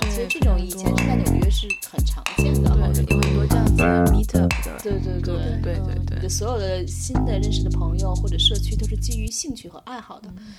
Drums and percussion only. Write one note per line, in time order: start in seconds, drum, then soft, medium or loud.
0.02 finger snap medium
0.02 kick medium
0.15 shaker medium
0.30 claves medium
0.30 shaker soft
0.42 kick loud
0.42 shaker soft
0.70 shaker medium
0.86 shaker soft
0.98 finger snap medium
0.98 claves medium
0.98 shaker soft
1.26 shaker medium
1.42 kick loud
1.42 shaker soft
1.54 shaker soft
1.70 claves medium
1.83 shaker medium
1.98 kick medium
1.98 shaker soft
2.11 shaker soft
2.26 finger snap medium
2.38 claves medium
2.38 shaker medium
2.55 shaker soft
2.66 kick loud
2.66 shaker soft
2.95 shaker medium
3.11 claves medium
3.11 shaker soft
3.23 finger snap medium
3.23 shaker soft
3.51 shaker medium
3.67 kick loud
3.67 shaker soft
3.79 claves medium
3.79 shaker soft
4.07 kick loud
4.07 shaker medium
4.23 shaker soft
4.35 shaker soft
4.51 finger snap medium
4.51 kick medium
4.51 claves medium
4.63 shaker medium
4.79 shaker soft
4.91 shaker soft
5.19 shaker medium
5.35 shaker soft
5.47 shaker soft
5.75 shaker medium
5.91 shaker soft
6.03 shaker soft
6.31 shaker medium
6.47 shaker soft
6.59 shaker soft
6.87 shaker medium
7.03 shaker soft
7.15 shaker soft
7.43 shaker medium
7.59 shaker soft
7.71 shaker soft
7.99 shaker medium
8.15 shaker soft
8.27 shaker soft
8.55 shaker medium
8.71 shaker soft
8.83 shaker soft
9.11 shaker medium